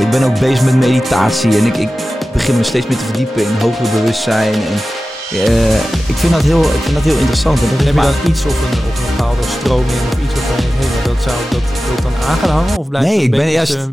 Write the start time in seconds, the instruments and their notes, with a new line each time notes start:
Already playing: string section C3 G3 D#4, steel-string acoustic guitar G3 C4 D#4 G4, kalimba F5, riser
0.01 closed hi-hat, cabasa
0.12 supersaw synth G3 C4 D#4 G4 D5, open hi-hat, cabasa
0.24 kalimba D#5, closed hi-hat, cabasa
0.35 snare, closed hi-hat, cabasa
0.47 supersaw synth G3 C4 D#4 G4 C5, closed hi-hat, cabasa
0.59 kalimba D5, open hi-hat, cabasa
0.70 closed hi-hat, cabasa
0.82 supersaw synth G3 C4 D#4 G4 C5, kalimba C5, snare, closed hi-hat, cabasa
0.94 closed hi-hat, cabasa
1.04 steel-string acoustic guitar G3 C4 D#4 G4, open hi-hat, cabasa
1.17 closed hi-hat, cabasa
1.28 supersaw synth G3 C4 D#4 G4 D#5, kalimba C5, snare, closed hi-hat, cabasa
1.40 closed hi-hat, cabasa
1.51 steel-string acoustic guitar G3 C4 D#4 G4, open hi-hat, cabasa
1.63 supersaw synth G3 C4 D#4 G4 A#4, closed hi-hat, cabasa
1.74 string section G#3 A#3, steel-string acoustic guitar A#3 C4 D#4 G#4, supersaw synth G#4, kalimba D#5, kick, snare, closed hi-hat, cabasa
1.87 closed hi-hat, cabasa
1.98 supersaw synth A#3 C4 D#4 G#4 C5, snare, open hi-hat, cabasa
2.10 kalimba D5, closed hi-hat, cabasa
2.22 kick, snare, closed hi-hat, cabasa
2.33 supersaw synth A#3 C4 D#4 G#4 A#4, closed hi-hat, cabasa
2.45 kalimba C5, snare, open hi-hat, cabasa
2.56 closed hi-hat, cabasa
2.67 steel-string acoustic guitar A#3 C4 D#4 G#4, supersaw synth A#3, kalimba A#4, kick, snare, closed hi-hat, cabasa
2.80 closed hi-hat, cabasa
2.91 supersaw synth A#3 C4 D#4 G#4 C5, snare, open hi-hat, cabasa
3.03 closed hi-hat, cabasa
3.15 kalimba C5, kick, snare, closed hi-hat, cabasa
3.26 supersaw synth A#3 C4 D#4 G#4 A#4, closed hi-hat, cabasa
3.38 snare, open hi-hat, cabasa
3.50 closed hi-hat, cabasa
3.60 steel-string acoustic guitar A#3 C4 D#4 G#4, supersaw synth C4 D#4 G#4, kalimba F5, kick, snare, closed hi-hat, cabasa
3.73 snare, closed hi-hat, cabasa
3.84 supersaw synth A#3 C4 D#4 G#4 C5, snare, open hi-hat, cabasa
3.96 kalimba D#5, snare, closed hi-hat, cabasa
4.06 steel-string acoustic guitar A#3 C4 D#4 G#4, supersaw synth A#3 C4 D#4 G#4 A#4, kick, snare, closed hi-hat, cabasa
4.19 snare, closed hi-hat, cabasa
4.31 supersaw synth A#3 C4 D#4 G#4 C5, kalimba D5, snare, open hi-hat, cabasa
4.43 snare, closed hi-hat, cabasa
4.53 steel-string acoustic guitar A#3 C4 D#4 G#4, supersaw synth A#3 C4 D#4 G#4 A#4, kalimba C5, kick, snare, closed hi-hat, reverse cymbal, cabasa
4.60 snare
4.66 snare, closed hi-hat, cabasa
4.72 snare
4.76 steel-string acoustic guitar A#3 C4 D#4 G#4, supersaw synth A#3 C4 D#4 G#4 A#4, snare, open hi-hat, cabasa
4.83 snare
4.89 snare, closed hi-hat, cabasa
4.95 snare
5.47 sub bass C2, string section C3 G3 D#4, supersaw synth G3 C4 D#4 G4 C5, kick, closed hi-hat, crash, downlifter, cabasa
5.59 closed hi-hat, cabasa
5.70 sub bass C2, supersaw synth G3 C4 D#4 G4 D5, open hi-hat, ride, cabasa
5.82 closed hi-hat, cabasa
5.93 sub bass C2, kick, snare, closed hi-hat, cabasa
6.05 supersaw synth G3 C4 D#4 G4 C5, closed hi-hat, cabasa
6.17 sub bass C2, open hi-hat, ride, cabasa
6.29 closed hi-hat, cabasa
6.40 sub bass C2, supersaw synth G3 C4 D#4 G4 C5, kick, closed hi-hat, cabasa
6.52 closed hi-hat, cabasa
6.63 sub bass C2, open hi-hat, ride, cabasa
6.75 closed hi-hat, cabasa
6.86 sub bass C2, supersaw synth G3 C4 D#4 G4 D#5, kick, snare, closed hi-hat, cabasa
6.98 closed hi-hat, cabasa
7.10 sub bass G1, open hi-hat, ride, cabasa
7.22 sub bass C2, supersaw synth G3 C4 D#4 G4 A#4, closed hi-hat, cabasa
7.33 sub bass C2, string section F3, supersaw synth G3 C4 D#4 G4 C5, kick, closed hi-hat, cabasa
7.45 closed hi-hat, cabasa
7.56 sub bass C2, supersaw synth G3 C4 D#4 G4 D5, open hi-hat, ride, cabasa
7.68 closed hi-hat, cabasa
7.79 sub bass C2, kick, snare, closed hi-hat, cabasa
7.91 supersaw synth G3 C4 D#4 G4 C5, closed hi-hat, cabasa
8.03 sub bass C2, open hi-hat, ride, cabasa
8.14 closed hi-hat, cabasa
8.26 sub bass C2, supersaw synth G3 C4 D#4 G4 C5, kick, closed hi-hat, cabasa
8.38 closed hi-hat, cabasa
8.49 sub bass C2, open hi-hat, ride, cabasa
8.61 closed hi-hat, cabasa
8.72 sub bass C2, supersaw synth G3 C4 D#4 G4 D#5, kick, snare, closed hi-hat, cabasa
8.84 closed hi-hat, cabasa
8.96 sub bass G1, open hi-hat, ride, cabasa
9.08 sub bass C2, supersaw synth G3 C4 D#4 G4 A#4, closed hi-hat, cabasa
9.19 sub bass G#1, string section G#3 A#3, supersaw synth A#3 C4 D#4 G#4 A#4, kick, closed hi-hat, cabasa
9.31 closed hi-hat, cabasa
9.42 sub bass G#1, supersaw synth A#3 C4 D#4 G#4 C5, open hi-hat, ride, cabasa
9.54 closed hi-hat, cabasa
9.66 sub bass G#1, kick, snare, closed hi-hat, cabasa
9.77 supersaw synth A#3 C4 D#4 G#4 A#4, closed hi-hat, cabasa
9.89 sub bass G#1, open hi-hat, ride, cabasa
10.01 closed hi-hat, cabasa
10.12 sub bass G#1, supersaw synth A#3 C4 D#4 G#4 A#4, kick, closed hi-hat, cabasa
10.24 closed hi-hat, cabasa
10.36 sub bass G#1, open hi-hat, ride, cabasa
10.47 closed hi-hat, cabasa
10.59 sub bass G#1, supersaw synth A#3 C4 D#4 G#4 D#5, kick, snare, closed hi-hat, cabasa
10.71 closed hi-hat, cabasa
10.82 sub bass D#2, open hi-hat, ride, cabasa
10.94 sub bass G#1, supersaw synth A#3 C4 D#4 G#4 A#4, closed hi-hat, cabasa
11.05 sub bass G#1, supersaw synth A#3 C4 D#4 G#4 A#4, kick, closed hi-hat, cabasa
11.17 closed hi-hat, cabasa
11.29 sub bass G#1, supersaw synth A#3 C4 D#4 G#4 C5, open hi-hat, ride, cabasa
11.40 closed hi-hat, cabasa
11.52 sub bass G#1, kick, snare, closed hi-hat, cabasa
11.63 supersaw synth A#3 C4 D#4 G#4 A#4, closed hi-hat, cabasa
11.75 sub bass G#1, open hi-hat, ride, cabasa
11.87 closed hi-hat, cabasa
11.98 sub bass G#1, supersaw synth C4 D#4 A#4, kick, closed hi-hat, cabasa
12.10 closed hi-hat, cabasa
12.22 sub bass G#1, open hi-hat, ride, cabasa
12.33 supersaw synth A#3 C4 D#4 G#4 C5, closed hi-hat, cabasa
12.45 sub bass G#1, kick, snare, closed hi-hat, cabasa
12.57 supersaw synth A#3 C4 D#4 G#4 A#4, closed hi-hat, cabasa
12.68 sub bass D#2, open hi-hat, ride, cabasa